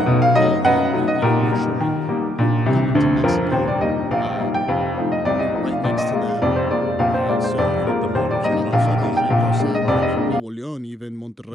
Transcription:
<<
  \new Staff \with { instrumentName = "Upright piano" } { \time 2/4 \key ees \major \tempo 4 = 104 fis''16 f''16 dis''8 <b' dis'' fis''>8. dis''16 | <ees' g' bes'>2~ | <ees' g' bes'>4 r8 bes'8 | c''16 d''16 ees''8 f''8. g''16 |
f''8. ees''16 d''16 ees''8 f''16 | d''16 ees''8 f''16 d''16 c''16 d''8 | f''16 c''16 d''16 c''16 d''8 bes'8 | c''16 d''16 ees''8 f''8. g''16 |
f''8. ees''16 d''16 ees''8 f''16 | }
  \new Staff \with { instrumentName = "Upright piano" } { \clef bass \time 2/4 \key ees \major <b, dis'>8 <fis a dis'>8 fis,8 <fis a dis'>8 | bes,8 <g bes ees'>8 ees8 <g bes ees'>8 | <bes, d'>8 <c, c>8 <d, d>8 <f, f>8 | <ees,, ees,>8 <g bes ees'>8 <bes,, bes,>8 <g bes ees'>8 |
<f,, f,>8 <f a ees'>8 <c, c>8 <f a ees'>8 | <bes,, bes,>8 <aes bes f'>8 <f,, f,>8 <aes bes f'>8 | <bes,, bes,>8 <aes bes f'>8 <f,, f,>8 <aes bes f'>8 | <ees,, ees,>8 <g bes ees'>8 <bes,, bes,>8 <g bes ees'>8 |
<bes,, bes,>8 <aes bes d'>8 <f,, f,>8 <aes bes d'>8 | }
>>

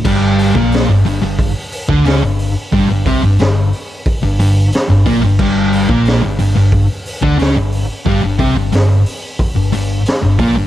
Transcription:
<<
  \new Staff \with { instrumentName = "Distorted electric guitar" } { \clef bass \time 4/4 \key g \dorian \tempo 4 = 90 <g, g>8. <bes, bes>8 g,16 g,16 g,8 r8 <d d'>16 <cis cis'>16 g,8 r16 | <g, g>16 g,16 <c c'>16 g,16 g,8 r8. g,16 g,8 r16 g,16 <bes, bes>16 g,16 | <g, g>8. <bes, bes>8 g,16 g,16 g,8 r8 <d d'>16 <cis cis'>16 g,8 r16 | <g, g>16 g,16 <c c'>16 g,16 g,8 r8. g,16 g,8 r16 g,16 <bes, bes>16 g,16 | }
  \new Staff \with { instrumentName = "Distorted electric guitar" } { \clef bass \time 4/4 \key g \dorian <g, g>8. <bes, bes>8 g,16 g,16 g,8 r8 <d d'>16 <cis cis'>16 g,8 r16 | <g, g>16 g,16 <c c'>16 g,16 g,8 r8. g,16 g,8 r16 g,16 <bes, bes>16 g,16 | <g, g>8. <bes, bes>8 g,16 g,16 g,8 r8 <d d'>16 <cis cis'>16 g,8 r16 | <g, g>16 g,16 <c c'>16 g,16 g,8 r8. g,16 g,8 r16 g,16 <bes, bes>16 g,16 | }
  \new Staff \with { instrumentName = "Picked electric bass" } { \clef bass \time 4/4 \key g \dorian g,,8. bes,,8 g,,16 g,,16 g,,8 r8 d,16 cis,16 g,,8 r16 | g,,16 g,,16 c,16 g,,16 g,,8 r8. g,,16 g,,8 r16 g,,16 bes,,16 g,,16 | r8. bes,,8 r16 g,,16 g,,8 r8 d,16 cis,16 g,,8 r16 | g,,16 g,,16 c,16 g,,16 g,,8 r8. g,,16 g,,8 r16 g,,16 bes,,16 g,,16 | }
  \new DrumStaff \with { instrumentName = "Drums" } \drummode { \time 4/4 <cymc bd>8 hho16 bd16 <hho sn>8 hho8 <hho bd>8 hho16 bd16 <hho sn>8 hho8 | <hho bd>8 <hho bd>8 <hho sn>8 hho8 <hho bd>8 hho8 <hho sn>8 <hho bd>8 | <cymc bd>8 hho16 bd16 <hho sn>8 hho8 <hho bd>8 hho16 bd16 <hho sn>8 hho8 | <hho bd>8 <hho bd>8 <hho sn>8 hho8 <hho bd>8 hho8 <hho sn>8 <hho bd>8 | }
>>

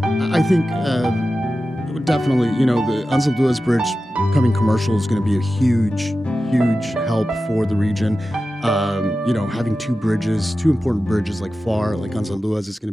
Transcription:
<<
  \new Staff \with { instrumentName = "Upright piano" } { \time 6/8 \key c \major \tempo 4. = 58 g''8 g''8 f''8 g''4 r8 | fis''4 a''8 fis''4 a''8 | b''2 r4 | r8 e''8 d''8 e''4. |
g''8 d''2~ d''8~ | d''8 r2 r8 | }
  \new Staff \with { instrumentName = "Nylon-string guitar" } { \clef bass \time 6/8 \key c \major << { g'4 g2 | fis'4 d'2 | g'4 b4 b8 d'8 | <e a c' e'>2~ <e a c' e'>8 c'8 |
r2. | r2 r8 c'8 | } \\ { a,8 e4 a,8 b,8 cis8 | d8 a4 d8 e8 fis8 | g,8 d4 g,4. | c4 e4 g,4 |
d4 bes8 c8 d8 e8 | f,4 f4 c4 | } >> }
>>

